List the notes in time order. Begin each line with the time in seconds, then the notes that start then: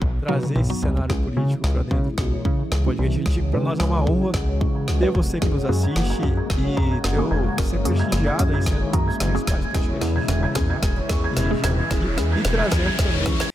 Already playing: F#3 B3 D#4 F#4
0.02 B1, kick, high tom
0.28 B2 F#3 B3 D#4 F#4, mid tom
0.43 mid tom
0.56 B1, mid tom
0.70 F#3 B3 D#4 F#4
0.83 C2, floor tom
0.97 floor tom
1.10 C#2 C#3 E3 G#3 C#4 E4 G#4, kick, snare
1.24 C#5
1.37 C#3 G#3 C#4 E4 F#4
1.51 G#6
1.64 C#2, snare
1.78 G#6
1.91 C#3 G#3 C#4 E4 G#4, kick
2.05 G#6
2.18 C#2 G#4, kick, snare
2.32 C#5
2.45 C#3 G#3 C#4 E4 G#4 C#6, kick
2.59 G#6
2.72 C#2, snare
2.86 G#3 C#4 E4 F#4
2.99 C2 G#6
3.26 C#2 G#3 C#4 E4 F#4 G#4, kick, snare
3.40 C#5
3.53 C#3 G#3 C#4 E4 B4
3.67 G#6
3.80 C#2, snare
3.94 G#6
4.07 C#3 G#3 C#4 E4 G#4, kick
4.21 G#6
4.34 C#2 G#4, kick, snare
4.48 C#5
4.61 C#3 G#3 C#4 E4 G#4 C#6, kick
4.75 G#6
4.88 C#2, snare
5.02 G#3 C#4 E4 B4
5.15 F1 G#6, kick
5.42 F#1 C#3 A#3 C#4 F#4 G#4, kick, snare
5.56 C#5
5.69 F#2 A#3 C#4 F#4 G#4
5.83 G#6
5.96 F#1, snare
6.10 G#6
6.23 F#2 A#3 C#4 F#4 G#4, kick
6.37 G#6
6.50 F#1 G#4, kick, snare
6.64 C#5
6.77 F#2 A#3 C#4 F#4 G#4 A#5, kick
6.91 G#6
7.04 F#1, snare
7.18 A#3 C#4 F#4 G#4
7.31 F1 G#6
7.58 F#1 A#3 C#4 E4 F#4 G#4 A#4, kick, snare, closed hi-hat
7.72 C#5
7.85 F#2 A#3 C#4 F#4 G#4, closed hi-hat
8.00 G#6
8.12 F#1, snare, closed hi-hat
8.27 G#6
8.39 F#2 A#3 C#4 F#4 G#4, kick, closed hi-hat
8.54 G#6
8.66 F#1 G#4, kick, snare, closed hi-hat
8.80 C#5
8.93 F#2 A#3 C#4 F#4 G#4 A#5, kick, closed hi-hat
9.08 G#6
9.20 F#1, snare, closed hi-hat
9.34 A#3 C#4 F#4 G#4
9.47 D#1 G#6, kick, snare, closed hi-hat
9.74 E1 E3 G#3 C#4 E4 G#4, kick, snare, closed hi-hat, riser
9.89 C#5
10.01 E2 G#3 C#4 E4 G#4, snare, closed hi-hat
10.16 G#6
10.28 E1, snare, closed hi-hat
10.43 G#6
10.55 E2 G#3 C#4 E4 G#4, kick, snare, closed hi-hat
10.70 G#6
10.83 E1 G#4, kick, snare, closed hi-hat
10.97 C#5
11.09 E2 G#3 C#4 E4 G#4 C#6, kick, snare, closed hi-hat
11.24 G#6
11.37 E1, snare, closed hi-hat
11.51 G#3 C#4 E4 G#4
11.64 D#1 G#6, snare, closed hi-hat
11.90 E1 G#3 C#4 E4 G#4, kick, snare, closed hi-hat
12.05 C#5
12.17 E2 G#3 C#4 E4 G#4, snare, closed hi-hat
12.32 G#6
12.45 E1, snare, closed hi-hat
12.59 G#6
12.71 E2 G#3 C#4 E4 G#4, kick, snare, closed hi-hat
12.86 G#6
12.99 E1 G#4, kick, snare, closed hi-hat
13.13 C#5
13.26 E2 G#3 C#4 E4 G#4 C#6, kick, snare, closed hi-hat
13.40 G#6, snare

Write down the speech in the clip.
trazer esse cenário político para dentro do, do podcast. A gente, para nós é uma honra ter você que nos assiste e ter o, ser prestigiado aí sendo um dos principais podcasts de Maringá e região aqui e trazendo também